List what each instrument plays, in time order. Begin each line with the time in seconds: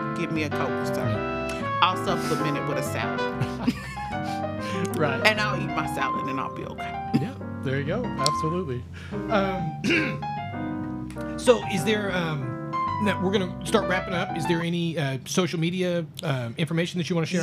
Already playing: upright bass D2, grand piano A3 C4 E4 F4
0.35 upright bass G1
0.51 grand piano B3 D4 F4 G4
0.67 upright bass B1, grand piano B3 D4 F4 G4
0.82 upright bass C2, trumpet D5
0.99 trumpet D#5
1.14 grand piano B3 D4 E4 G4, trumpet E5
1.60 upright bass A1, trumpet C#5
1.92 grand piano B3 C#4 E4 G4
2.07 upright bass D2, grand piano B3 C#4 E4 G4
2.24 grand piano B3 C#4 E4 A4
2.39 grand piano C4 E4 F4 G#4, trumpet C5
2.54 trumpet C#5
2.70 trumpet D5
2.86 upright bass G1, trumpet E5
3.02 grand piano B3 D4 F4 G4, trumpet F5
3.17 upright bass B1, grand piano B3 D4 F4 G4, trumpet B4
3.32 upright bass C2
3.97 grand piano G#5
4.11 upright bass G2, grand piano D#3 A#3 D4 F#5
4.27 grand piano G5
4.43 grand piano D#5
4.57 upright bass G#2, grand piano C5
4.74 grand piano G4
4.90 grand piano F#3 A#3 B3 F#4
5.06 grand piano A#4
5.22 grand piano D#5
5.36 upright bass C#2, grand piano C5
5.52 grand piano D#3 F3 B3 C#5
5.68 upright bass C#2, grand piano F5
5.80 upright bass D#2, grand piano G5
5.85 grand piano G#5
6.00 grand piano C6
6.15 grand piano F3 G3 C4
6.61 upright bass D#2
6.78 grand piano F5
6.94 grand piano G5
7.08 upright bass G2
7.40 grand piano F3 A#3 C#4
7.86 upright bass C2
8.03 grand piano E3 A#3 C#4 A#5
8.18 upright bass E2, grand piano C6
8.33 upright bass F2
9.12 upright bass C2, grand piano G3 G#3 D#4
9.29 grand piano F5
9.44 grand piano G5
9.58 upright bass D2
9.90 grand piano F3 G#3 C4
10.22 grand piano G#5
10.36 upright bass G1, grand piano F5
10.52 grand piano F3 B3 D#4
10.83 upright bass C2
11.15 grand piano D#3 A#3 D4
11.47 grand piano A#5
11.61 upright bass A1, grand piano G5
11.77 grand piano G3 B3 C#4
12.09 upright bass D2
12.40 grand piano F3 C4 E4
12.73 grand piano C6
12.87 upright bass G1, grand piano B5
13.03 grand piano F3 B3 D4
13.34 upright bass C2
13.66 grand piano D3 E3 B3
13.82 grand piano D5
13.97 grand piano E5
14.12 upright bass C2, grand piano F#5
14.28 grand piano D3 E3 B3 G5
14.45 grand piano A5
14.59 upright bass A#1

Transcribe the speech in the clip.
Give me a Coke, sir. Yep. I'll supplement it with a salad, Right. and I'll eat my salad, and I'll be okay. yeah, there you go. Absolutely. Um, so, is there? Um, now we're gonna start wrapping up. Is there any uh, social media um, information that you want to share?